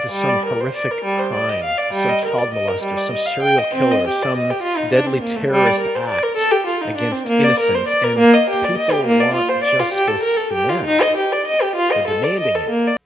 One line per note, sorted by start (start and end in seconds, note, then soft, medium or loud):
0.00 0.11 D5 soft
0.12 0.27 G3 medium
0.29 0.44 D5 medium
0.45 0.59 A#4 medium
0.61 0.75 C5 medium
0.76 0.89 D5 medium
0.91 1.05 A#4 medium
1.04 1.19 G3 medium
1.19 1.34 C5 medium
1.34 1.48 D5 medium
1.49 1.64 D#5 medium
1.64 1.78 F5 medium
1.78 1.93 D5 medium
1.93 2.08 G3 medium
2.10 2.23 D#5 medium
2.25 2.38 A#4 medium
2.38 2.53 D5 medium
2.54 2.68 D#5 medium
2.68 2.82 A#4 medium
2.83 2.97 G3 medium
2.97 3.12 D5 medium
3.11 3.27 D#5 medium
3.26 3.42 F5 medium
3.42 3.58 G5 medium
3.58 3.74 D#5 medium
3.75 3.90 C4 medium
3.91 4.06 D#5 medium
4.07 4.21 G4 medium
4.22 4.36 D5 medium
4.36 4.50 D#5 medium
4.50 4.64 G4 medium
4.63 4.77 F4 medium
4.77 4.92 D#4 medium
4.93 5.07 D4 medium
5.07 5.22 C4 medium
5.22 5.36 A#3 medium
5.36 5.51 A3 medium
5.50 5.65 G3 loud
5.66 5.81 D5 medium
5.80 5.95 A#4 medium
5.95 6.10 C5 medium
6.09 6.23 D5 medium
6.23 6.38 A#4 medium
6.37 6.52 A4 loud
6.51 6.67 G4 medium
6.66 6.82 F4 medium
6.82 6.97 D#4 medium
6.96 7.12 D4 medium
7.12 7.28 C4 medium
7.27 7.42 A#3 loud
7.44 7.59 D5 medium
7.60 7.74 A#4 medium
7.75 7.89 C5 medium
7.88 8.03 D5 medium
8.04 8.18 A#4 medium
8.18 8.33 A#3 loud
8.34 8.48 D#5 medium
8.50 8.63 G4 medium
8.64 8.78 D5 medium
8.78 8.91 D#5 medium
8.92 9.06 G4 medium
9.05 9.20 A#3 loud
9.20 9.35 D5 medium
9.34 9.49 F4 medium
9.49 9.64 C5 medium
9.64 9.78 D5 medium
9.80 9.94 F4 medium
9.93 10.08 G4 loud
10.08 10.23 A4 medium
10.23 10.38 A#4 medium
10.37 10.53 A4 medium
10.53 10.68 G4 medium
10.69 10.85 F4 medium
10.85 11.00 D#4 loud
11.02 11.16 D#5 medium
11.17 11.31 G4 medium
11.32 11.47 D5 medium
11.47 11.61 D#5 medium
11.62 11.77 G4 medium
11.75 11.91 F4 medium
11.92 12.07 D#5 medium
12.08 12.23 A4 medium
12.23 12.39 D5 medium
12.39 12.54 D#5 medium
12.55 12.70 A4 medium
12.70 12.85 A#3 medium
12.87 12.97 D5 medium